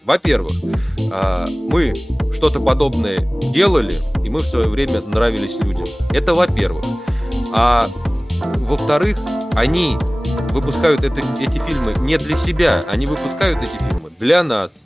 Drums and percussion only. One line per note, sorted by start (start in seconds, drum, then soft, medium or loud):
0.25 kick loud
0.49 open hi-hat loud
0.74 kick loud
0.98 open hi-hat medium
1.22 kick loud
1.36 open hi-hat medium
1.46 open hi-hat medium
1.71 kick loud
1.95 open hi-hat loud
2.20 kick loud
2.44 open hi-hat loud
2.69 kick loud
2.93 open hi-hat medium
3.17 kick loud
3.42 open hi-hat loud
3.55 open hi-hat medium
3.66 kick loud
3.90 open hi-hat loud
4.15 kick loud
4.39 open hi-hat loud
4.64 kick loud
4.88 open hi-hat loud
5.13 kick loud
5.26 open hi-hat medium
5.37 open hi-hat loud
5.61 kick loud
5.86 open hi-hat loud
6.10 kick loud
6.34 open hi-hat loud
6.48 kick medium
6.59 kick loud
6.83 open hi-hat loud
7.08 kick loud
7.32 open hi-hat loud
7.46 open hi-hat medium
7.56 kick loud
7.81 open hi-hat loud
8.05 kick loud
8.05 closed hi-hat medium
8.30 open hi-hat loud
8.43 closed hi-hat soft
8.54 kick loud
8.54 closed hi-hat medium
8.78 open hi-hat medium
8.92 closed hi-hat soft
9.03 kick loud
9.03 closed hi-hat medium
9.17 open hi-hat medium
9.27 open hi-hat medium
9.41 closed hi-hat soft
9.52 kick loud
9.52 closed hi-hat medium
9.76 open hi-hat loud
9.89 closed hi-hat soft
10.00 kick loud
10.00 closed hi-hat medium
10.25 open hi-hat medium
10.38 closed hi-hat soft
10.49 kick loud
10.49 closed hi-hat medium
10.62 closed hi-hat soft
10.73 open hi-hat medium
10.87 closed hi-hat soft
10.98 kick loud
10.98 closed hi-hat medium
11.22 open hi-hat loud
11.36 open hi-hat medium
11.47 kick loud
11.47 closed hi-hat medium
11.60 closed hi-hat soft
11.71 open hi-hat medium
11.84 closed hi-hat soft
11.95 kick loud
11.95 closed hi-hat medium
12.19 open hi-hat medium
12.33 closed hi-hat medium
12.44 kick loud
12.44 closed hi-hat medium
12.68 open hi-hat medium
12.82 closed hi-hat medium
12.92 kick loud
12.92 closed hi-hat medium
13.06 open hi-hat medium
13.17 open hi-hat medium
13.31 closed hi-hat medium
13.42 kick loud
13.42 closed hi-hat medium
13.66 open hi-hat loud
13.80 closed hi-hat soft
13.90 kick loud
13.90 closed hi-hat medium